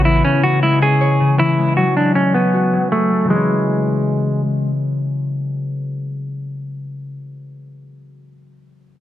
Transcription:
Already playing: A1 C#3 A3 B3
0.05 E3 E4
0.24 C#3 C#4
0.43 E3 F#4
0.63 G#3 E4
0.82 C#4 G#4
1.01 C#5
1.20 C#3
1.39 E3 E4
1.58 G#3
1.77 F#3 F#4
1.96 G#3 D4
2.15 A3 C#4
2.34 B3 C#4
2.54 F#4
2.73 F#3
2.92 A3 G#4
3.11 A3
3.24 C#3
3.28 E3 G#3
3.32 G#3 C#4

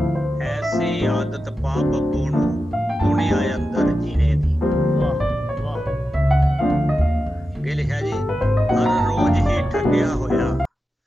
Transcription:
Already playing: D2 F5
0.15 C5
0.44 A1 D5
0.62 E5
0.72 F3 A3 C4 F4
1.00 A1 G3 A3 C4 D#4
1.46 muted upright bass stroke
1.57 D2
1.75 F#3 A3 C4 D4
1.86 A1
2.13 D2
2.33 F3 A3 A#3 D4
2.42 F2
2.71 A2 F5
2.89 G5
2.99 G2 F3 A3 A#3 D4 A5
3.18 G#5
3.28 F2 G3 G#3 C4 D#4
3.57 D#2
3.76 F3 G#3 C4 D4
3.85 A#1
4.14 D2
4.43 D#2
4.61 F3 G3 A#3 C4
4.71 D2
5.00 C2 C5
5.11 A#1
5.20 G1 D5
5.29 A#1
5.49 C#5
5.57 A1
5.75 B4
5.86 B1 C#5
6.13 C#2 E5
6.31 F#5
6.42 E2
6.59 F3 A3 C4 D4 F5
6.70 D2
6.89 D#5
6.98 D#2 F5
7.26 F2
7.55 D2
7.84 A1
8.01 G4
8.12 G1 A4
8.29 B4
8.41 G#1 C5
8.57 D#5
8.69 A#1 F#3 A#3 C4 D#4 F#5
8.86 A#5
8.98 G1 A5
9.17 F3 A3 A#3 D4 G5
9.26 F1 F5
9.46 D5
9.55 E1 C#5
9.73 G#4, muted upright bass stroke
9.83 B1 F#3 G#3 B3 D4
10.13 A1
10.30 G3 B3 C4 E4
10.41 C2
10.60 F5

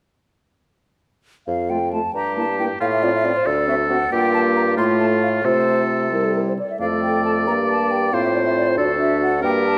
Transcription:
1.47 F2 F5
1.70 A3 F4 G5
1.93 A3 F4 A5
2.14 G2 G4 A#5
2.37 A#3 E4 A5
2.59 A#3 E4 G5
2.80 A2 F4 F5
2.92 E5
3.03 C4 F4 D5
3.15 E5
3.24 C4 F4 D5
3.37 C5
3.46 D2 A4 D5
3.68 C4 F#4 E5
3.89 C4 F#4 F#5
4.11 G2 A#3 F4 G4 G5
4.34 A5
4.56 A#5
4.77 A2 A3 F4 C6
5.00 A5
5.22 F5
5.44 C3 A3 F4 A4 C5
6.12 G3 E4 A#4
6.24 A4
6.35 A#4
6.48 C5
6.59 D5
6.70 E5
6.80 F2 A3 A4 D5 F5
7.02 G5
7.25 A5
7.47 G2 A#3 G4 A#5
7.69 A5
7.91 G5
8.13 A2 C4 F4 C5 F5
8.24 E5
8.34 D5
8.46 E5
8.57 D5
8.68 C5
8.78 D2 D4 F#4 A4 D5
9.00 E5
9.22 F#5
9.42 G2 A#3 G4 A#4 G5
9.66 A5

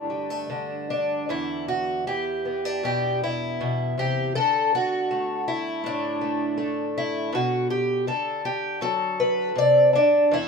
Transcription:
Already playing: G2 D3 D4
0.10 G3
0.30 A3
0.50 D3
0.90 D4
1.29 E2 E4
1.68 F#4
2.07 E3 G4
2.45 B3
2.65 D4
2.83 B2 G4
3.24 E4
3.60 B2
3.98 C3 G4
4.35 D3 A4
4.75 F#4
5.11 A3
5.48 E4
5.84 A2 D4
6.21 A3
6.57 A3
6.98 E4
7.33 B2 F#4
7.70 G4
8.07 D3 A4
8.45 G4
8.81 F#3 A4
9.20 B4
9.55 C3 D5
9.93 D3 D4
10.31 E2 E4

